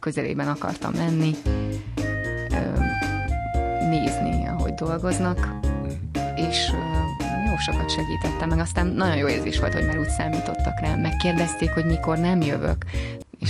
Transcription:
0.42 snare
0.55 snare
0.68 snare
0.81 snare
0.94 snare
1.07 snare
1.20 snare
1.33 snare
1.45 G#1 G#2 C4 D#4 G#4 C5, kick, crash
1.72 snare, closed hi-hat
1.86 A#1
1.97 G#1 C4 D#4 G#4 C5 D#5, finger snap, snare, closed hi-hat
2.24 A#1 A#2, closed hi-hat
2.36 snare
2.50 C3 C4 D#4 G#4 A#4 G#5, kick, closed hi-hat
2.76 C2 C4 D#4 G#4 C5 G5, kick, closed hi-hat
2.89 G#1, closed hi-hat
3.02 G1 C4 D#4 G#4 C5, finger snap, snare, closed hi-hat
3.28 A1 F5, kick, closed hi-hat
3.54 A#1 A#2 C#4 F4 A#4 C#5, kick, closed hi-hat
3.81 snare, closed hi-hat
3.94 C2
4.06 A#1 C#4 F4 A#4 C#5 F5, finger snap, snare, closed hi-hat
4.33 C2, kick, closed hi-hat
4.59 C#4 F4 A#4 C#5, kick, closed hi-hat
4.85 C#2 C#4 F4 A#4 C5 D#5, snare, closed hi-hat
4.98 A#1, closed hi-hat
5.11 G#1 C#4 F4 A#4 C#5 F5, finger snap, snare, closed hi-hat
5.37 C2 G#2 G#5, kick, closed hi-hat
5.63 C#2 G#2 C#4 F4 G#4 C#5, kick, closed hi-hat
5.90 closed hi-hat
6.02 D#2
6.15 C#2 C#4 F4 G#4 C#5 F5, finger snap, snare, closed hi-hat
6.41 D#2 A#2, closed hi-hat
6.55 snare
6.67 C3 C#4 F4 G#4 A#4 A#5, kick, closed hi-hat
6.93 F2 C#4 F4 G#4 C#5, kick, closed hi-hat
7.07 C#2, closed hi-hat
7.19 C2 C#4 F4 G#4 C#5 F5 G#5, finger snap, snare, closed hi-hat
7.46 D2, kick, closed hi-hat
7.72 D#2 D#4 G4 A#4 D#5 A#5, kick, closed hi-hat
7.99 snare, closed hi-hat
8.12 F2
8.24 D#2 D#4 G4 A#4 D#5, finger snap, snare, closed hi-hat
8.50 F2 A#5, kick, closed hi-hat
8.76 D#4 G4 A#4 D#5 G5, kick, closed hi-hat
9.01 G2 D#4 G4 A#4 C5 F5, snare, closed hi-hat
9.28 D#2 D#4 G4 A#4 D#5, finger snap, snare, closed hi-hat
9.55 G1 F2 D#5, kick, closed hi-hat
9.80 G#1 D#4 G#4 C5 D#5, kick, closed hi-hat
10.07 F5, kick, closed hi-hat
10.33 D#4 G#4 C5 D#5, finger snap, snare, closed hi-hat
10.59 C2, kick, closed hi-hat
10.73 G#1
10.85 G#2 D#4 G#4 C5 D#5 G5, kick, closed hi-hat
11.11 D#2 G#5, kick, closed hi-hat
11.25 closed hi-hat
11.37 D#4 G#4 C5 D#5, finger snap, snare, closed hi-hat
11.63 A1 D#5, kick, closed hi-hat
11.89 A#1 C#4 F4 A#4 C#5 F5, kick, closed hi-hat
12.02 closed hi-hat
12.16 snare, closed hi-hat
12.41 A#2 C#4 F4 A#4 C#5, finger snap, snare, closed hi-hat
12.68 F2, kick, closed hi-hat
12.93 A#2 C#4 F4 A#4 C#5, kick, closed hi-hat

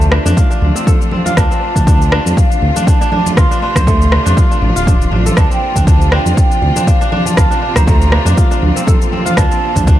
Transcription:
Already playing: D2 C3 A3 D4 F4 C5 A5
0.01 cabasa
0.12 D4, cross-stick
0.26 F2 D4, high conga, cabasa
0.37 F4, kick, cabasa
0.50 D4, cabasa
0.62 D2, high conga
0.75 C4, cabasa
0.87 A4, kick, high conga, cabasa
1.01 cabasa
1.11 C4, high conga
1.26 F4, high conga, cabasa
1.37 D2 D4 A5, kick, cross-stick, cabasa
1.51 C4, cabasa
1.76 D2 D4, kick, high conga, cabasa
1.87 D4, kick, cabasa
2.02 cabasa
2.12 D4, cross-stick
2.26 F2, high conga, cabasa
2.37 F5, kick, cabasa
2.51 cabasa
2.62 D2, low conga
2.76 D4, high conga, cabasa
2.87 D4 A5, kick, cabasa
3.01 D4, cabasa
3.12 D4, high conga
3.26 high conga, cabasa
3.36 D2 F4 C6, kick, cross-stick, cabasa
3.51 D4, cabasa
3.62 D4 C6
3.75 D2 C5, kick, cross-stick, high conga, low conga, cabasa
3.87 A3, kick, cabasa
4.02 cabasa
4.12 D4, cross-stick, low conga
4.26 F2 D4, high conga, cabasa
4.37 F4, kick, cabasa
4.51 D4, cabasa
4.62 A1, high conga
4.76 D1 F4, cabasa
4.87 D4, kick, high conga, cabasa
5.02 cabasa
5.12 A1 D4, high conga
5.26 A4, high conga, cabasa
5.37 D2 A#2 F3 C4 D4 A5, kick, cross-stick, cabasa
5.51 C4 G5, cabasa
5.76 D2 D4, kick, high conga, cabasa
5.87 D4 A5, kick, cabasa
6.01 cabasa
6.12 D4 G5, cross-stick
6.26 F2, high conga, cabasa
6.37 G5, kick, cabasa
6.52 cabasa
6.62 D2, low conga
6.76 D4, high conga, cabasa
6.87 D4 F5, kick, cabasa
7.01 D4, cabasa
7.12 D4, high conga
7.26 A5, high conga, cabasa
7.37 D2 F4, kick, cross-stick, cabasa
7.51 D4, cabasa
7.62 D4
7.76 D2 C5 A#5, kick, cross-stick, high conga, low conga, cabasa
7.87 A3 A#5, kick, cabasa
8.02 cabasa
8.12 D4, cross-stick
8.25 F2 D4, high conga, cabasa
8.37 F4, kick, cabasa
8.51 D4, cabasa
8.62 D2, high conga
8.76 C4, cabasa
8.87 A4, kick, high conga, cabasa
9.02 cabasa
9.12 C4, high conga
9.26 F4, high conga, cabasa
9.37 D2 D4 A5, kick, cross-stick, cabasa
9.51 C4, cabasa
9.76 D2 D4, kick, high conga, cabasa
9.87 D4, kick, cabasa

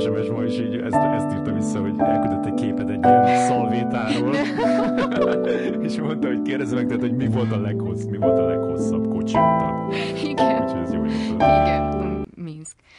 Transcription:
Already playing: G2 A3 D4 A4 B4 D5
0.36 B3
0.93 D3 D5 E5 A5
1.48 A3
1.99 D4 D5 E5 G5
2.52 B3
3.03 B2 B4 D5 F#5
3.56 A3
4.09 D4
4.63 B3 E5
5.16 F#3 A4 B4 D5
5.69 A3
6.22 D4
6.72 B3
7.22 A2
7.72 G3
8.22 C4 A4 C5 E5
8.79 A3
9.35 E3 E5 G5 B5
9.87 G3
10.37 C4 C5 E5 A5
10.90 A3
11.40 D2 D5 E5 G5
11.93 G3

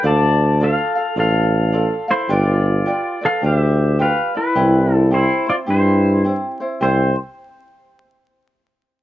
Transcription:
0.03 D2 F4 A4 D5 F5 A5
0.60 F4 A4 D5 F5
0.64 F5
0.95 F4 A4 F5
1.16 A1 F4 A4 D5 F5
1.72 F4 A4 D5 F5
2.08 E4 F4 A4 C5 F5
2.29 G1 F4 G4 B4 D5
2.33 D5
2.86 F4 G4 B4 D5
3.21 F4 A4 B4 D5
3.26 F5
3.42 D2 F4 G4 B4 D5
3.46 G4 E5
3.99 F4 G4 B4 D5 F5
4.34 E4 F4 B4 D5
4.55 C2 C4 E4 G4
4.93 A4
5.11 C4 E4 G4 C5
5.46 C4 E4 F4 C5 D5
5.66 G2 C4 E4 G4 C5
5.70 E4 C5
6.24 C4 E4 G4 C5
6.60 C4 E4 C5
6.81 C2 C4 E4 G4 C5

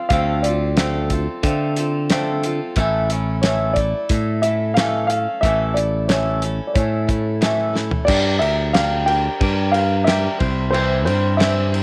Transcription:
Already playing: C4 F4 A4
0.09 D2 D3 A3 C4 F4 A4 F5, kick, closed hi-hat
0.42 F4 A4 D5, closed hi-hat
0.47 C4
0.77 D3 A3 C4 F4 A4, snare, closed hi-hat
1.10 C4 F4 A4, kick, closed hi-hat
1.43 D3 A3 C4 F4 A4, kick, closed hi-hat
1.76 C4 F4 A4, closed hi-hat
2.10 D3 A3 C4 F4 A4, snare, closed hi-hat
2.43 C4 F4 A4, closed hi-hat
2.76 A1 A2 E3 A3 C#4 E4 A4, kick, closed hi-hat
3.10 A3 C#4 E4 A4, closed hi-hat
3.42 A2 E3 A3 C#4 E4 A4 C#5, snare, closed hi-hat
3.73 A4 D5, kick, closed hi-hat
3.78 A3 E4
4.09 A2 A3 E4, kick, closed hi-hat
4.14 A4
4.42 C#4 E4 A4 E5, closed hi-hat
4.46 A3
4.74 A2 E3 C#4 F5, snare, closed hi-hat
4.78 A3 A4
5.07 A4 F5, closed hi-hat
5.12 A3 C#4
5.41 A1 A2 E3 A3 C#4 E5, kick, closed hi-hat
5.45 E4 A4
5.74 E4 A4 D5, closed hi-hat
5.79 A3
6.08 A2 E3 A3 C#4 E4 A4 C#5, snare, closed hi-hat
6.42 A3 C#4 E4 A4, closed hi-hat
6.67 D5
6.74 A2 A3 C#4 E4 C#5, kick, closed hi-hat
6.78 A4
7.07 A3 C#4 E4 A4, kick, closed hi-hat
7.41 A2 E3 A3 C#4 E4 A4, snare, closed hi-hat
7.73 A3 C#4 E4 A4, snare
7.91 floor tom
8.05 G2 G3 D4 G4 A#4 D5, kick, crash
8.39 D2 G4 A#4 E5, crash
8.44 D4
8.73 G3 D4 G4 A#4 F5, snare, crash
9.06 G4 A#4 G5, crash
9.10 D4
9.40 G2 G3 D4 G4 A#4, kick, crash
9.72 A#4 F5, crash
9.76 D4 G4
10.04 G3 D4 G4 E5, snare, crash
10.08 A#4
10.39 C2 G3 C4 E4 C5, kick, crash
10.71 C3 E3 G3 C4 E4 C5, crash
11.05 G2 G3 C4 E4 C5, crash
11.37 C3 E3 G3 C4 E4 C5 E5, snare, crash
11.72 G3 C4 E4 C5, crash

